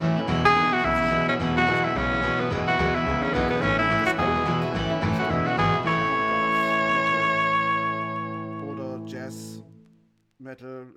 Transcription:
0.00 steel-string acoustic guitar A2 E3 A3 C#4 E4
0.16 steel-string acoustic guitar A3 C#4 E4, muted upright bass stroke
0.27 upright bass E1, steel-string acoustic guitar E2 B2 E3 G#3 B3 E4
0.44 steel-string acoustic guitar G#3 B3 E4, tenor saxophone G#4
0.55 steel-string acoustic guitar E2 B2 E3 G#3 B3 E4
0.71 steel-string acoustic guitar E3 G#3 B3 E4, tenor saxophone F#4, muted upright bass stroke
0.82 upright bass B1, clean electric guitar E2 C#3, steel-string acoustic guitar E3 G#3 B3 E4, tenor saxophone E4
0.99 steel-string acoustic guitar E3 G#3 B3 E4
1.11 steel-string acoustic guitar E2 B2 E3 G#3 B3 E4
1.28 steel-string acoustic guitar E3 G#3 B3 E4, tenor saxophone C#4, muted upright bass stroke
1.39 upright bass E1, steel-string acoustic guitar E2 B2 E3 G#3 B3 E4
1.56 steel-string acoustic guitar E3 G#3 B3 E4, tenor saxophone F#4
1.67 steel-string acoustic guitar E2 B2 E3 G#3 B3 E4
1.83 steel-string acoustic guitar E3 G#3 B3 E4, tenor saxophone E4, muted upright bass stroke
1.95 upright bass B1, clean electric guitar E2 C#3, steel-string acoustic guitar E3 G#3 B3 E4, tenor saxophone C#4
2.11 steel-string acoustic guitar E3 G#3 B3 E4
2.22 steel-string acoustic guitar E2 B2 E3 G#3 B3 E4
2.39 steel-string acoustic guitar E3 G#3 B3 E4, tenor saxophone B3
2.50 upright bass E1, steel-string acoustic guitar E2 B2 E3 G#3 B3 E4
2.67 steel-string acoustic guitar E3 G#3 B3 E4, tenor saxophone F#4, muted upright bass stroke
2.78 upright bass D2, steel-string acoustic guitar E2 B2 E3 G#3 B3 E4
2.95 steel-string acoustic guitar E3 G#3 B3 E4, tenor saxophone E4
3.06 upright bass C#2, clean electric guitar E2 C#3, steel-string acoustic guitar E3 G#3 B3 E4
3.22 steel-string acoustic guitar E3 G#3 B3 E4, tenor saxophone C#4, muted upright bass stroke
3.33 upright bass B1, steel-string acoustic guitar E2 B2 E3 G#3 B3 E4, tenor saxophone B3
3.50 steel-string acoustic guitar E3 G#3 B3 E4, tenor saxophone B3
3.62 upright bass A1, steel-string acoustic guitar A2 E3 A3 C#4 E4, tenor saxophone C#4
3.78 steel-string acoustic guitar A3 C#4 E4, tenor saxophone E4
3.90 steel-string acoustic guitar A2 E3 A3 C#4 E4
4.05 steel-string acoustic guitar A3 C#4 E4, tenor saxophone F#4, muted upright bass stroke
4.17 upright bass E1, clean electric guitar E2 B2, steel-string acoustic guitar E3 G#3 B3 E4, tenor saxophone G#4
4.34 steel-string acoustic guitar E3 G#3 B3 E4
4.46 steel-string acoustic guitar E2 B2 E3 G#3 B3 E4
4.62 steel-string acoustic guitar E3 G#3 B3 E4, muted upright bass stroke
4.74 upright bass A1, steel-string acoustic guitar A2 E3 A3 C#4 E4
4.90 steel-string acoustic guitar A3 C#4 E4
5.01 upright bass F#1, steel-string acoustic guitar A2 E3 A3 C#4 E4
5.18 steel-string acoustic guitar A3 C#4 E4, tenor saxophone F#4
5.29 upright bass E1, clean electric guitar E2 B2, steel-string acoustic guitar E3 G#3 B3 E4, tenor saxophone E4
5.45 steel-string acoustic guitar E3 G#3 B3 E4, tenor saxophone F#4
5.57 upright bass G#1, steel-string acoustic guitar E2 B2 E3 G#3 B3 E4, tenor saxophone G#4
5.73 steel-string acoustic guitar E3 G#3 B3 E4, muted upright bass stroke
5.83 upright bass A1, steel-string acoustic guitar A2 E3, tenor saxophone C#5
5.88 steel-string acoustic guitar A3 C#4
5.92 steel-string acoustic guitar E4

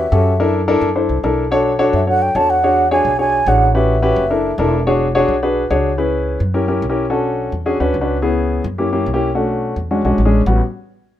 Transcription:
0.00 flute E5
0.12 upright bass F#2, grand piano C#4 F#4 G4 A4
0.40 grand piano D4 E4 A4 A#4
0.68 grand piano D4 E4 A4 A#4
0.81 upright bass F#2
0.95 grand piano D4 E4 A4 C5
1.09 upright bass C2
1.24 upright bass B1, grand piano D4 E4 A4 A#4
1.51 grand piano D4 F#4 A4 C#5
1.79 grand piano D4 F#4 A4 C#5
1.93 upright bass F#2, flute E5
2.07 grand piano D4 F#4 A4 C#5, flute F#5
2.22 flute G5
2.35 upright bass E2, grand piano D4 F#4 A4 C#5, flute A5
2.50 flute F#5
2.64 grand piano D4 F#4 G#4 C#5
2.91 grand piano D4 F#4 G#4 C#5, flute G#5
3.05 upright bass B1
3.19 grand piano D4 F#4 G#4 C#5, flute G#5
3.46 upright bass A1, grand piano D4 F#4 G#4 C#5, flute F#5
3.74 grand piano C#4 F#4 G4 B4, flute E5
4.02 grand piano C#4 F#4 G4 B4
4.16 upright bass F#1
4.30 grand piano D4 E4 A4 A#4
4.58 upright bass E1, grand piano D4 E4 A4 A#4
4.87 grand piano D4 F#4 G#4 C#5
5.15 grand piano D4 F#4 G#4 C#5
5.28 upright bass B1
5.43 grand piano D4 F#4 G#4 B4
5.70 upright bass C#2, grand piano D4 F#4 G#4 C#5
5.98 grand piano C#4 E4 G#4 B4
6.40 upright bass F#2
6.54 grand piano C#4 E4 G4 A#4
6.68 grand piano C#4 E4 G4 A#4
6.82 upright bass B1
6.89 grand piano C#4 E4 G4 A#4
7.10 grand piano C#4 D4 F#4 A4
7.52 upright bass E2
7.66 grand piano C#4 D4 F#4 G#4
7.80 upright bass D2, grand piano C#4 D4 F#4 B4
7.94 upright bass C#2
8.01 grand piano C#4 D4 F#4 B4
8.22 grand piano B3 C#4 E4 G#4
8.64 upright bass F#2
8.78 grand piano A#3 C#4 E4 G4
8.92 grand piano A#3 C#4 E4 G4
9.06 upright bass B1
9.13 grand piano A#3 C#4 E4 G4
9.35 grand piano A3 C#4 D4 F#4
9.76 upright bass E2
9.91 grand piano G#3 C#4 D4 F#4
10.05 upright bass B1, grand piano G#3 C#4 D4 F#4
10.18 upright bass A1
10.25 grand piano G#3 C#4 D4 G#4
10.46 upright bass A1, grand piano G3 B3 C#4 F#4

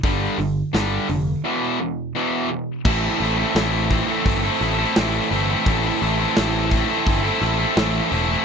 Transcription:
0.03 picked electric bass G1, overdriven electric guitar G2 D3 G3, kick, open hi-hat
0.38 picked electric bass G1, overdriven electric guitar G2 D3, open hi-hat
0.73 picked electric bass G1, overdriven electric guitar G2 D3 G3, snare, open hi-hat
1.09 picked electric bass F1, overdriven electric guitar G2 D3, open hi-hat
1.44 overdriven electric guitar E2 B2 E3
1.80 overdriven electric guitar E2 B2
2.16 overdriven electric guitar E2 B2 E3
2.51 overdriven electric guitar E2 B2
2.85 picked electric bass A1, overdriven electric guitar A2 E3 A3 C4 E4 A4, kick, crash
3.03 distorted electric guitar A3 C4 E4
3.20 picked electric bass A1, distorted electric guitar E3, overdriven electric guitar A3 C4 E4 A4, open hi-hat
3.38 overdriven electric guitar A3 C4 E4 A4
3.55 picked electric bass A1, overdriven electric guitar A2 E3 A3 C4 E4 A4, snare, open hi-hat
3.90 distorted electric guitar E3 A3 C4 E4, kick, open hi-hat
4.09 overdriven electric guitar A3 C4 E4 A4
4.25 picked electric bass G1, kick, open hi-hat
4.43 overdriven electric guitar A3 C4 E4 A4
4.60 picked electric bass A1, overdriven electric guitar A3 C4 E4 A4, open hi-hat
4.78 overdriven electric guitar A3 C4 E4 A4
4.96 picked electric bass A1, overdriven electric guitar A2 E3 A3 C4 E4 A4, snare, open hi-hat
5.30 picked electric bass G1, distorted electric guitar E3, overdriven electric guitar A3 C4 E4 A4, open hi-hat
5.49 overdriven electric guitar A3 C4 E4 A4
5.66 picked electric bass A1, overdriven electric guitar A2 E3 A3 C4 E4 A4, kick, open hi-hat
5.83 distorted electric guitar A3 C4 E4
6.00 picked electric bass A1, distorted electric guitar E3, overdriven electric guitar A3 C4 E4 A4, open hi-hat
6.19 overdriven electric guitar A3 C4 E4 A4
6.36 picked electric bass A1, overdriven electric guitar A2 E3 A3 C4 E4 A4, snare, open hi-hat
6.70 distorted electric guitar E3 A3 C4 E4, kick, open hi-hat
6.89 overdriven electric guitar A3 C4 E4 A4
7.07 picked electric bass G1, kick, open hi-hat
7.23 overdriven electric guitar A3 C4 E4 A4
7.40 picked electric bass A1, overdriven electric guitar A3 C4 E4 A4, open hi-hat
7.59 overdriven electric guitar A3 C4 E4 A4
7.76 picked electric bass A1, overdriven electric guitar A2 E3 A3 C4 E4 A4, snare, open hi-hat
8.11 picked electric bass E1, distorted electric guitar E3, overdriven electric guitar A3 C4 E4 A4, open hi-hat
8.28 overdriven electric guitar A3 C4 E4 A4

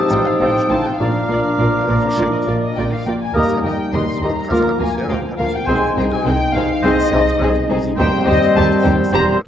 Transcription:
Already playing: french horn section F3 D#4, bassoon C4, clarinet G4, oboe A4, violin section A5, flute D#6
0.08 double bass section A1, cello section A2, viola section C4 D#4, violin section G5
0.12 violin section F4 C5
0.26 violin section F5
0.40 double bass section A1, cello section A2, viola section C4 D#4, bassoon C4, violin section F4 C5 G5, oboe A4
0.69 double bass section A1, cello section A2, viola section C4 D#4, violin section F4 C5 A5
0.85 violin section G5
0.97 double bass section A#1, cello section A#2, french horn section F3 D4, viola section A#3 F4, bassoon D4, clarinet F4, oboe A#4, violin section F5, flute D6
1.01 violin section A#4 D5
1.29 double bass section A#1, cello section A#2, viola section A#3 F4, violin section A#4 D5
1.58 double bass section A#1, cello section A#2, viola section A#3 F4, violin section A#4 D5
1.87 double bass section A#1, cello section A#2, viola section A#3 F4, violin section A#4 D5
2.17 double bass section A#1, cello section A#2, viola section A#3 F4, violin section A#4 D5
2.33 violin section D#5
2.47 double bass section A#1, cello section A#2, viola section A#3 F4, violin section A#4 D5
2.62 violin section D#5
2.76 double bass section A#1, cello section A#2, viola section A#3 F4, violin section A#4 D5 G5
2.93 violin section F5
3.06 double bass section A#1, cello section A#2, viola section A#3 F4, violin section A#4 D5 G5
3.21 violin section G#5
3.34 cello section D#2, double bass section D#2, french horn section G3 D#4, bassoon A#3, viola section A#3 G4, clarinet G4, oboe A#4, violin section A#4 D#5 A#5, flute D#6
3.63 cello section D#2, double bass section D#2, viola section A#3 G4, violin section A#4 D#5 G5
3.93 cello section D#2, double bass section D#2, viola section A#3 G4, violin section A#4 D#5 C6
4.22 cello section D#2, double bass section D#2, viola section A#3 G4, violin section A#4 D#5 A#5
4.50 cello section D2, double bass section D2, french horn section F3 F4, viola section A#3 F4, bassoon A#3, clarinet F4, oboe A#4, violin section A#4 F5, flute D6
4.79 cello section D2, double bass section D2, viola section A#3 F4, violin section A#4 F5 G#5
5.08 cello section D2, double bass section D2, viola section A#3 F4, violin section A#4 F5 G5
5.38 cello section D2, double bass section D2, viola section A#3 F4, violin section A#4 F5
5.55 violin section G5
5.66 double bass section C2, cello section C2, bassoon G#3, french horn section G#3 D#4, clarinet C4, viola section C4 D#4, violin section G#4 C5 G#5, oboe C5, flute C6
5.97 double bass section C2, cello section C2, viola section C4 D#4, violin section G#4 C5 G5
6.12 violin section G#5
6.25 cello section C2, double bass section C2, viola section C4 D#4, violin section G#4 C5 G5
6.54 cello section C2, double bass section C2, viola section C4 D#4, violin section G#4 C5 F5
6.83 cello section C2, double bass section C2, bassoon G#3, clarinet C4, viola section C4 D#4, violin section G#4 C5 D#5, oboe C5, flute C6
7.13 double bass section C2, cello section C2, viola section C4 D#4, violin section G#4 C5
7.41 double bass section C2, cello section C2, viola section C4 D#4, violin section G#4 C5
7.69 double bass section C2, cello section C2, viola section C4 D#4, violin section G#4 C5
7.96 cello section D#2, double bass section D#2, french horn section G3 C4, bassoon G3, viola section C4 D#4, clarinet C4, violin section G4 C5 G5, oboe C5, flute C6
8.26 cello section D#2, double bass section D#2, viola section C4 D#4, violin section G4 C5 D#5
8.56 cello section D#2, double bass section D#2, viola section C4 D#4, violin section G4 C5 A5
8.83 cello section D#2, double bass section D#2, viola section C4 D#4, violin section G4 C5 G5
9.12 double bass section E1, cello section E2, french horn section G3 C4, bassoon G3, viola section C4 G4, clarinet C4, violin section G4 C5 A#5, oboe C5, flute C6

